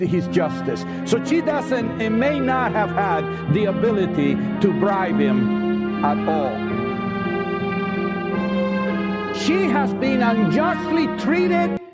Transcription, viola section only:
\new Staff \with { instrumentName = "Viola section" } { \time 3/4 \key f \minor \tempo 4 = 109 c'4. des'8 ees'4 | e'4. f'8 g'4 | c'4. des'8 ees'4 | f'4. g'8 aes'8 f'8 |
g'2. | c''4 aes'4 g'8 r8 | f'4 ees'4 des'4 | }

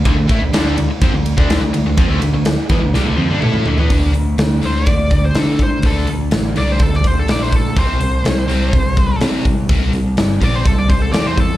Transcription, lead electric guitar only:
\new Staff \with { instrumentName = "Lead electric guitar" } { \time 4/4 \key d \minor \tempo 4 = 124 r1 | r1 | r4. c''16 d''4 c''16 a'8 c''8 | a'8 r4 d''16 c''16 a'16 d''16 c''16 a'16 d''16 c''16 a'8 |
c''2. r4 | r4. d''16 c''16 a'16 d''16 c''16 a'16 d''16 c''16 a'8 | }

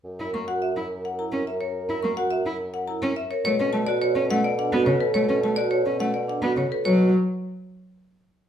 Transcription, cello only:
\new Staff \with { instrumentName = "Cello" } { \time 3/4 \key b \minor \tempo 4 = 106 r16 e'16 ais16 r8 e'16 r8. cis'16 r8 | r16 e'16 ais16 r8 e'16 r8. cis'16 r8 | a16 cis'16 a16 r8 cis'16 a16 r8 b16 cis16 r16 | a16 cis'16 a16 r8 cis'16 a16 r8 b16 cis16 r16 |
fis8 r2 r8 | }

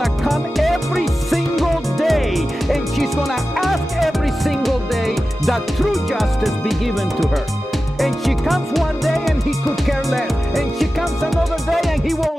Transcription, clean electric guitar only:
\new Staff \with { instrumentName = "Clean electric guitar" } { \time 4/4 \key des \lydian \tempo 4 = 117 << { r1 | r1 | r1 | r4. c''16 ees''16 g''4 aes''8 bes''8 |
r1 | r2. aes''4 | } \\ { <ees' f' bes' des''>4 r16 <ees' f' bes' des''>16 r8 <ees' f' bes' des''>8 r16 <ees' f' bes' des''>8. r8 | <ees' aes' bes' des''>8 r8. <ees' aes' bes' des''>16 r8 <ees' aes' bes' des''>8 r16 <ees' aes' bes' des''>8. r8 | <f' aes' c'' ees''>8 r8. <f' aes' c'' ees''>16 r8 <f' aes' c'' ees''>8 r16 <f' aes' c'' ees''>8. r8 | <g' aes' c'' ees''>8 r8. <g' aes' c'' ees''>16 r8 <g' aes' c'' ees''>8 r16 <g' aes' c'' ees''>8. <f' bes' des'' ees''>8~ |
<f' bes' des'' ees''>4 r16 <f' bes' des'' ees''>16 r8 <f' bes' des'' ees''>8 r16 <f' bes' des'' ees''>8. r8 | <aes' bes' des'' ees''>8 r8. <aes' bes' des'' ees''>16 r8 <aes' bes' des'' ees''>8 r16 <aes' bes' des'' ees''>8. r8 | } >> }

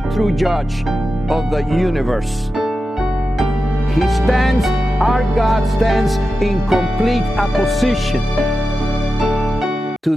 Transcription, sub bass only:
\new Staff \with { instrumentName = "Sub bass" } { \clef bass \time 4/4 \key d \phrygian \tempo 4 = 72 d,,2 d,,4 r8 fis,,8 | \key g \minor g,,8. bes,,8. g,,2 ees,,8 | d,,8. ees,,8. d,,2 r8 | }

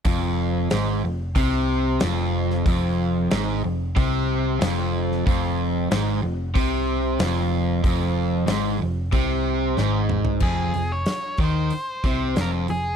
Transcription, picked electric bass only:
\new Staff \with { instrumentName = "Picked electric bass" } { \clef bass \time 4/4 \key f \minor \tempo 4 = 93 f,,4 aes,,8 f,,8 c,4 f,,4 | f,,4 aes,,8 f,,8 c,4 f,,4 | f,,4 aes,,8 f,,8 c,4 f,,4 | f,,4 aes,,8 f,,8 c,4 aes,,4 |
f,,8 f,,8 r8 ees,8 r8 c,8 f,,8 f,,8 | }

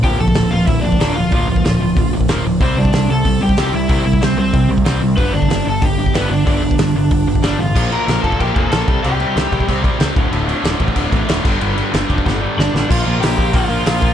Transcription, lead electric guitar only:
\new Staff \with { instrumentName = "Lead electric guitar" } { \time 4/4 \key bes \lydian \tempo 4 = 187 <g' g''>8 <a' a''>4 <f' f''>8 <e' e''>8 <d' d''>4 <f' f''>8~ | <f' f''>2~ <f' f''>8 r4. | <c' c''>8 <d' d''>4 <a' a''>4 <g' g''>4 <e' e''>8 | <e' e''>4 <c' c''>8 <c' c''>4 r4. |
<b b'>8 <d' d''>4 <a' a''>8 <g' g''>4 <b b'>8 <d' d''>8~ | <d' d''>2. <d' d''>8 <f' f''>8~ | <f' f''>8 <bes' bes''>4 <a' a''>8 <g' g''>8 <a' a''>4. | <g' g''>2 r2 |
r1 | r2. <d' d''>4 | <f' f''>4 <g' g''>4 <f' f''>4 <f' f''>4 | }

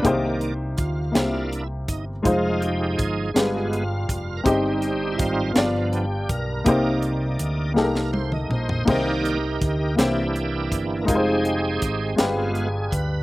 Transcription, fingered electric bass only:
\new Staff \with { instrumentName = "Fingered electric bass" } { \clef bass \time 6/8 \key c \minor \tempo 4. = 54 c,4 d,8 c,4 g,,8 | f,,4 g,,8 g,,4 f,,8 | g,,4 aes,,8 g,,4 b,,8 | c,4 d,8 c,4 bes,,8 |
c,4 d,8 c,4 g,,8 | f,,4 aes,,8 g,,4 d,8 | }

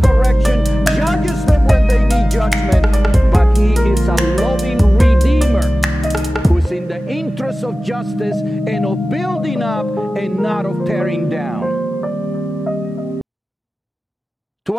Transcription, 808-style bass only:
\new Staff \with { instrumentName = "808-style bass" } { \clef bass \time 4/4 \key aes \lydian \tempo 4 = 145 aes,,2.~ aes,,8 aes,,8 | aes,,2~ aes,,8 aes,,4 aes,,8 | bes,,2.~ bes,,8 bes,,8 | c,2.~ c,8 ees,8 |
r1 | r1 | r1 | r1 | }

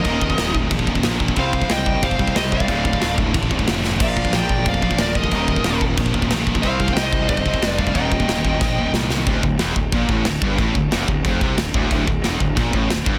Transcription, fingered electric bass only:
\new Staff \with { instrumentName = "Fingered electric bass" } { \clef bass \time 4/4 \key d \phrygian \tempo 4 = 182 ees,,4 ees,,4 bes,,8 ees,,8 bes,,4 | c,4 c,4 g,,8 c,8 c,4 | d,,4 d,,4 a,,8 d,,8 f,,4 | bes,,4 bes,,4 f,,8 bes,,8 d,,4 |
ees,,4 ees,,4 bes,,8 ees,,8 bes,,4 | c,4 c,4 g,,8 c,8 f,,4 | ees,,4 ees,,4 bes,,8 ees,,8 c,4 | d,,8 d,,8 e,,8 d,,8 bes,,8 a,,8 d,,8 g,,8 |
a,,8 d,,8 e,,8 d,,8 f,,8 c,8 d,,8 d,,8 | d,,8 d,,8 e,,8 d,,8 bes,,8 a,,8 d,,8 g,,8 | }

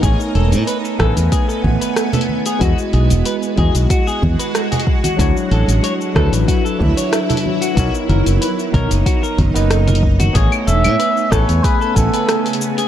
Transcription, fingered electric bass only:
\new Staff \with { instrumentName = "Fingered electric bass" } { \clef bass \time 4/4 \key a \major \tempo 4 = 93 a,,16 r16 e,,16 a,16 r8 a,,16 e,16 r8 a,,16 r4 r16 | e,16 r16 b,,16 e,,16 r8 e,16 b,,16 r8 e,16 r4 r16 | d,16 r16 a,,16 a,,16 r8 d,16 a,,16 r8 d,16 r4 r16 | b,,16 r16 fis,,16 fis,,16 r8 b,,16 fis,,16 r8 fis,,16 fis,,4~ fis,,16 |
a,,16 r16 e,,16 a,16 r8 a,,16 e,16 r8 a,,16 r4 r16 | }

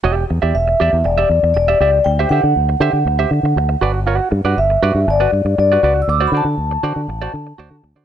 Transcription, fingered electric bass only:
\new Staff \with { instrumentName = "Fingered electric bass" } { \clef bass \time 4/4 \key e \minor \tempo 4 = 119 e,,8 e,16 e,16 e,,8 e,16 e,16 e,,8 e,16 e,16 e,,8 cis,8 | d,8 d16 d16 d,8 d16 d16 d,8 d16 d16 d,8 g,,8~ | g,,8 g,16 g,16 g,,8 g,16 g,16 g,,8 g,16 g,16 g,8 cis,8 | d,8 d16 d16 d,8 d16 d16 a,,8 d8 d,16 d16 d,16 d16 | }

